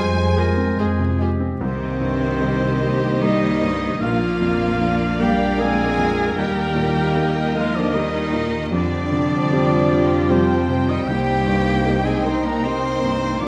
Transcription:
Already playing: F2 F3 G3 G#3 C4 F4 C5 G#5
0.16 G#3
0.36 G#3 F4 G#4 A#4 C5
0.57 C4
0.79 F2 G#3 F4 G#4 C5
0.99 C3
1.19 G#3 F4 G4 G#4 C5
1.40 C4
1.61 C2 C3 D#3 A#3 C4 D#4 G4 C5 D#5
2.01 G2 G3
2.40 G3 D#4 A#4
2.81 G3 A#4
3.21 D#3 G3 D#4 G4 A#4 D#5
3.61 G2 D#4
4.01 A#1 A#2 F3 A#3 D4 F4 A#4 D5 F5
4.40 F2 F3
4.80 A#3 D4 A#4
5.19 G3 A#3 G4 A#4 G5
5.57 G#3 A#3 C4 D4 G#4 A#4 G#5
5.98 F2
6.36 D#2 D#3 G3 A#3 D#4 G4 D#5 G5
6.75 A#2 A#3
7.15 A#3 D#4 G4
7.55 F3 G#3 A#3 F4 D#5 F5
7.74 D3 F3 D4 D5
7.93 D#3 G3 A#3 D#4 G4 A#4 D#5
8.33 A#2 G4
8.71 F2 D3 F3 G3 D4 F4 C5 D5 G5
9.11 C3 G3
9.51 G3 C4 G4
9.89 G3 C5
10.28 C3 F3 G3 C4 G4 C5
10.67 C3 C4
10.87 D#3 G3 D#4 D#5
11.06 C2 C3 G3 A#3 D#4 G4 G5
11.45 G2 G3
11.84 A#3 D#4 G4
12.04 G#3 C4 G#4 G#5
12.23 A#3 C4 D#4 A#4 C5 C6
12.44 A#3 D4 A#4 A#5
12.62 A#3 C4 D#4 G4 C5 C6
13.01 G2 D#4
13.41 A#1 A#2 D4 F4 D5 F5 A#5 D6

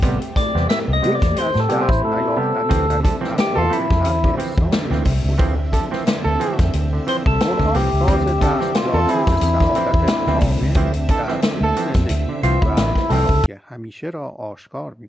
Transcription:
Already playing: A3 C4 G4
0.02 A1 C3 G3 B3, kick, closed hi-hat
0.22 closed hi-hat
0.36 A2 D5, kick, closed hi-hat
0.55 E2 C3 G3 B3, snare
0.69 A2 E5, snare, closed hi-hat
0.88 C2
0.93 D#5
1.02 C3 G3 B3, closed hi-hat
1.15 D5
1.21 E2 G3, kick, snare, closed hi-hat
1.36 G3 B3 C5, muted fingered electric bass stroke, closed hi-hat
1.54 A2, snare
1.60 A4
1.69 C3 G3 B3 G4, closed hi-hat
1.81 C5
1.88 A1 E4, kick
2.03 A2 A4
2.36 C3 G3 B3 A4
2.56 G3 B3
2.69 D2 D3 E3 F3 C4 E5, kick, closed hi-hat
2.90 closed hi-hat
3.03 D3 A4, kick, closed hi-hat
3.21 E3 F3 C4, snare
3.36 D3 G4, snare, closed hi-hat
3.56 E2 F4 A4
3.70 E3 F3 C4 E4, closed hi-hat
3.90 F2 F3 C4, kick, snare
4.05 E2 F3 C4, closed hi-hat
4.24 D3, kick
4.37 E3 F3 C4, closed hi-hat
4.58 E2, kick
4.72 D3, snare, closed hi-hat
4.91 D2 E3 F3 C4, snare
5.05 C2 F3 C4, kick, open hi-hat
5.24 C#2
5.38 D2 E3 F3 C4, kick, closed hi-hat
5.73 D3 A4, kick, closed hi-hat
5.91 E3 F3 C4, snare
6.06 D3, snare, closed hi-hat
6.24 D2 A4
6.40 E3 F3 C4, closed hi-hat
6.59 F2 F3 C4, kick, snare, closed hi-hat
6.73 D2 F3 C4, closed hi-hat
6.93 D3
7.07 E3 F3 C4 C5, closed hi-hat
7.26 C2 A4, kick
7.40 F3 C4, snare, closed hi-hat
7.60 D2 D3, kick, snare
7.74 C2 E3 F3 C4 G4, open hi-hat
7.93 C#2
8.07 D2 E3 F3 C4, kick, closed hi-hat
8.27 closed hi-hat
8.41 D3 A4, kick, closed hi-hat
8.60 E3 F3 C4, snare
8.75 D3 F4, snare, closed hi-hat
8.94 E2 A4
9.08 E3 F3 C4 E4, closed hi-hat
9.27 F2 F3 C4, kick, snare, closed hi-hat
9.41 E2 F3 C4, closed hi-hat
9.60 D3, kick, snare
9.75 E3 F3 C4, closed hi-hat
9.94 E2, kick
10.07 D3, snare, closed hi-hat
10.27 D2 E3 F3 C4, snare
10.41 C2 F3 C4, kick, open hi-hat
10.61 C#2
10.75 D2 E3 F3 C4, kick, closed hi-hat
10.93 closed hi-hat
11.09 D3 A4, kick, closed hi-hat
11.28 E3 F3 C4, snare
11.42 D3, snare, closed hi-hat
11.61 D2 A4
11.76 E3 F3 C4, closed hi-hat
11.94 F2 F3 C4, kick, snare, closed hi-hat
12.09 D2 F3 C4, closed hi-hat
12.29 D3
12.43 C2 E3 F3 C4 F4, closed hi-hat
12.62 D2 E4, kick
12.77 A1 D3, snare, closed hi-hat
12.95 kick, snare
13.09 C2 E3 F3 C4 A4, open hi-hat
13.29 C#2 F3 C4, kick

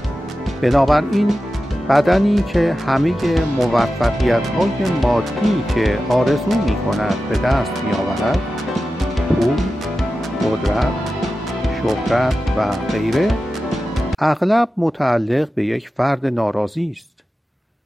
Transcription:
Already playing: C4 A4
0.03 E1 C3 E3 G3 B3 C4 E4 A4, kick, closed hi-hat
0.30 clap, closed hi-hat
0.37 G3 C4 E4 A4
0.46 G1 G4 B4, kick, snare, closed hi-hat
0.71 G3 C4 E4 B4, kick, clap, closed hi-hat
0.88 E2 G3 C4 E4 F#4 A4, kick, closed hi-hat
1.12 C3 G3 B3 C4 G4, clap, closed hi-hat
1.20 G3 C4 E4 A4
1.29 C2, snare, closed hi-hat
1.42 G3 C4 E4 A4
1.54 C#2 A3 C4 F#4, kick, clap, closed hi-hat
1.62 snare
1.71 D2 D3 E3 F#3 A3 C4 D4 F#4 C5, kick, closed hi-hat
1.96 clap, closed hi-hat
2.04 A3 D4 F#4 C5
2.12 C2, kick, snare, closed hi-hat
2.37 E3 F#3 A3 C4 D4 F#4 B4, kick, clap, closed hi-hat
2.53 A1 A3 D4 F#4 C5, kick, closed hi-hat
2.79 clap, closed hi-hat
2.86 A3 D4 F#4 C5
2.95 G1, snare
3.07 A3 D4 F#4 B4, mid tom
3.20 G#1, snare, clap
3.36 A1 A2 C4 E4 G4 A4 E5, kick, crash
3.62 clap, ride
3.69 C4 E4 G4 A4 E5
3.77 G1 C5 E5 G5, snare, ride
4.03 B2 C3 G3 C4 E4 G4 A4 E5, kick, clap, ride
4.12 snare
4.19 A1 C4 E4 G4 A4 D5 E5 G5 C6, kick, ride
4.45 clap, ride
4.52 C4 E4 G4 A4 E5 B5
4.61 C2, snare, ride
4.74 G#5
4.86 C#2 C4 E4 G4 A4 C5 E5 F#5 A5, clap, ride
4.94 snare
5.02 D2 D3 C4 D4 F#4 A4 D5, kick, ride
5.27 E3 F#3 C4, clap, ride
5.36 C4 D4 F#4 A4 C5
5.44 A1, snare, ride
5.68 C4 D4 F#4 A4 B4, kick, clap, ride
5.77 snare
5.84 B1 C4 D4 F#4 A4 D5, kick, ride
6.10 C6, clap, ride
6.17 C4 D4 F#4 A4 D5
6.26 A1 A5, snare, ride
6.50 F#1 C4 D4 F#4 A4 E5 A5, clap, ride
6.60 snare
6.67 G1 G2 F#3 A3 B3 D4 F#4 G4 D5, kick, ride
6.93 clap, ride
7.00 B3 D4 F#4 G4 D5
7.09 D2 B4 D5 G5, snare, ride
7.34 B3 D4 F#4 G4 B4, kick, clap, ride
7.50 E2 B3 D4 F#4 G4 D5 E5 F#5 B5, kick, ride
7.76 clap, ride
7.83 B3 D4 F#4 G4 D5 F#5 B5
7.92 D2, snare, ride
8.17 B3 D4 F#4 G4 D5 F#5 A5 D6, clap, ride
8.26 snare
8.34 D2 D3 E3 F#3 C4 D4 F#4 A4 D5, kick, ride
8.59 clap, ride
8.66 C4 D4 F#4 A4 C5
8.75 E2, snare, ride
9.00 F#2 C4 D4 F#4 A4 D5, kick, clap, ride
9.09 snare
9.16 E2 E3 F3 G#3 B3 D4 E4 F4 G#4 D5, kick, ride
9.42 clap, ride
9.48 B3 E4 F4 G#4 F5
9.58 D2, kick, snare, ride
9.82 G#1 B3 E4 F4 G#4 D5, clap, ride
9.98 A1 A2 G3 B3 C4 E4 G4 A4 E5, kick, ride
10.24 clap, ride
10.31 C4 E4 G4 A4 D5
10.40 E2 E5 G5 C6, snare, ride
10.64 C4 E4 G4 A4 E5, kick, clap, ride
10.74 snare
10.80 G1 G2 F3 A3 B3 E4 F4 G4 A4 E5 A5 B5 E6, kick, ride
10.97 F6
11.07 E6, clap, ride
11.14 B3 F4 G4 A4 E5
11.23 A1 D6, snare, ride
11.37 B5
11.46 B1 B3 F4 G4 A4 E5 G5 C6, clap, ride
11.63 C2 C3 E3 B3 C4 D4 E4 G4 B4 E5, kick, ride
11.89 clap, ride
11.96 C4 E4 G4 B4 F#5
12.05 G1, snare, ride
12.30 C4 E4 G4 B4 G5, kick, clap, ride
12.46 B1 C4 E4 G4 B4 G5, kick, ride
12.73 clap, ride
12.79 C4 E4 G4 B4 G5
12.88 A1, snare, ride
13.13 C#2 C4 E4 G4 B4 D5, clap, ride
13.21 snare
13.28 D2 D3 C4 D4 F#4 A4 D5, kick, ride
13.55 F#3 C4 E4, clap, ride
13.62 C4 D4 F#4 A4 D5
13.71 A1 A5, snare, ride
13.86 B5
13.96 C4 D4 F#4 A4 E5, kick, clap, ride
14.00 C6
14.11 E6

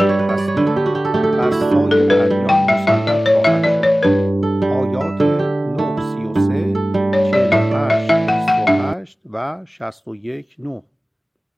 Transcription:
Already playing: G2 D4 B4 E5
0.00 G3 G4 D5
0.09 C#5
0.19 B4
0.29 C#5
0.38 D5
0.48 C#5
0.57 D3 B4
0.67 A4
0.76 G4
0.86 F#4
0.95 G4
1.05 A4
1.14 A3 G4
1.23 A4
1.33 G4
1.42 F#4
1.52 E4
1.61 D4
1.71 G2
1.91 A4
2.10 A4 B4
2.30 G3
2.49 G5
2.68 E5
2.87 A2 E5
3.07 D5
3.26 C#5
3.44 E3 E5
3.64 B4 D5
3.83 C#5
4.03 G2 B4
4.43 A4
4.62 G3
5.01 E5
5.20 D3 A4
5.39 G4
5.78 A3
5.97 E4
6.35 G2
6.75 A4
6.94 G3
7.13 C#5
7.32 D5 E5
7.52 A2 E5
7.71 D5
7.90 E5
8.09 E3 E5
8.28 B4 F#5
8.48 F#5
8.67 G2 E5

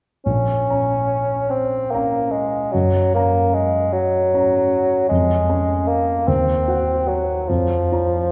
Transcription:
0.26 A#1 C#4
0.70 C#4 C#5 A#5
1.50 C4
1.91 A#3 C#4 C#5 A#5
2.31 G#3
2.72 F#2 F#3
3.14 A#3 C#4 C#5 A#5
3.54 G#3
3.93 F#3
4.33 C#4 C#5 A#5
5.09 F2 G#3
5.49 C#4 C#5 G#5
5.87 A#3
6.28 D#2 C4
6.68 F#4 C5 F#5
7.08 F#3
7.48 F2 F3
7.92 F4 C#5 A#5

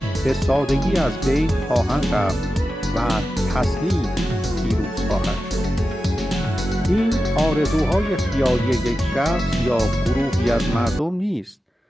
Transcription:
Already playing: E3 G#3 E4 B4 C#5 B5
0.02 G#3, mid tom
0.15 F#1 G#3 C#4 E4 A4 B4 A5, kick, open hi-hat, tambourine
0.28 F#1 E4, tambourine
0.42 F#1 E3 G#4 G#5, kick, closed hi-hat, tambourine
0.55 G#3 E4 C#5
0.69 F#1 G#3 C#4 E4 C#5, closed hi-hat, tambourine
0.82 F#1 E4, tambourine
0.95 E1 E3 F#4 F#5, snare, closed hi-hat, tambourine
1.09 G#3 E4 C#5
1.22 F#1 C#4 A4 A5, open hi-hat, tambourine
1.36 F#1 E4, tambourine
1.49 F#1 F#3 B3 D4 G#4 C#5 G#5, kick, closed hi-hat, tambourine
1.62 B3
1.75 F#2 C#4 F#4 F#5, kick, closed hi-hat, tambourine
1.89 F#1 B3 D4 C#5, snare, tambourine
2.02 E1 F#3 A4 A5, snare, closed hi-hat, tambourine
2.16 B3, mid tom
2.29 F#1 B3 C#4 D4 B4, kick, open hi-hat, tambourine
2.43 F#1 D4, tambourine
2.56 F#1 F#3 B4 B5, kick, closed hi-hat, tambourine
2.69 B3 D4 C#5
2.83 F#1 C#4, closed hi-hat, tambourine
2.96 F#1 B3 D4 D5, tambourine
3.10 F#1 F#3, snare, closed hi-hat, tambourine
3.23 B3
3.36 F#1 B3 C#4 D4 A4 B4 A5, open hi-hat, tambourine
3.50 E1 D4, tambourine
3.63 F#1 F#3 A3 F#4 G#4 C#5 G#5, kick, closed hi-hat, tambourine
3.77 A3
3.90 F#2 C#4, kick, closed hi-hat, tambourine
4.04 F#1 A3 F#4 C#5, tambourine
4.17 E1 F#3 F#4 F#5, snare, closed hi-hat, tambourine
4.30 A3, mid tom
4.44 F#1 A3 C#4 F#4 B4, kick, open hi-hat, tambourine
4.56 F#1 E4 F#4, tambourine
4.70 F#1 F#3 A4 A5, kick, closed hi-hat, tambourine
4.84 A3 F#4 C#5
4.97 F#1 A3 C#4 F#4 C#5 C#6, closed hi-hat, tambourine
5.11 F#1 F#4, tambourine
5.24 E1 F#3, snare, closed hi-hat, tambourine
5.37 A3 F#4 C#5
5.51 F#1 C#4 A4 A5, open hi-hat, tambourine
5.64 F#1 F#4, tambourine
5.77 F#1 F#3 A3 E4 F#4 G#4 C#5 G#5, kick, closed hi-hat, tambourine
5.91 A3
6.04 F#2 C#4, kick, closed hi-hat, tambourine
6.18 F#1 A3 F#4 C#5, snare, tambourine
6.31 E1 F#3 F#4 F#5, snare, closed hi-hat, tambourine
6.45 A3, mid tom
6.58 F#1 A3 C#4 F#4 B4, open hi-hat, tambourine
6.71 F#1 F#4, tambourine
6.85 F#1 F#3 A4 A5, kick, closed hi-hat, tambourine
6.98 A3 F#4 C#5
7.11 F#1 A3 C#4 F#4 C#5 C#6, closed hi-hat, tambourine
7.25 F#1 F#4, tambourine
7.38 E1 F#3, snare, closed hi-hat, tambourine
7.52 A3 F#4 C#5
7.65 F#1 C#4 D5 D6, open hi-hat, tambourine
7.78 F#1 F#4, tambourine
7.92 F#1 E3 G#3 E4 C#5 C#6, kick, closed hi-hat, tambourine
8.05 G#3
8.19 F#2 C#4, kick, closed hi-hat, tambourine
8.32 F#1 G#3 E4 B4 C#5, tambourine
8.45 E1 E3 B4 B5, snare, closed hi-hat, tambourine
8.59 G#3, mid tom
8.72 F#1 G#3 C#4 E4 B4, kick, open hi-hat, tambourine
8.86 F#1 E4, tambourine
8.99 F#1 E3 C#5 C#6, kick, closed hi-hat, tambourine
9.12 G#3 E4 C#5
9.26 F#1 G#3 C#4 E4 C#5 E5 E6, closed hi-hat, tambourine
9.39 F#1 E4, tambourine
9.53 E1 E3, snare, closed hi-hat, tambourine
9.66 G#3 E4 C#5
9.79 F#1 C#4 C#5 C#6, open hi-hat, tambourine
9.93 F#1 E4, tambourine
10.06 F#1 F#3 B3 D4 B4 C#5 B5, kick, closed hi-hat, tambourine
10.20 B3
10.33 F#2 C#4 G#4 G#5, kick, closed hi-hat, tambourine
10.46 F#1 B3 D4 C#5, snare, tambourine
10.60 E1 F#3, snare, closed hi-hat, tambourine
10.73 B3, mid tom
10.86 F#1 B3 C#4 D4 F#4 B4 F#5, kick, open hi-hat, tambourine

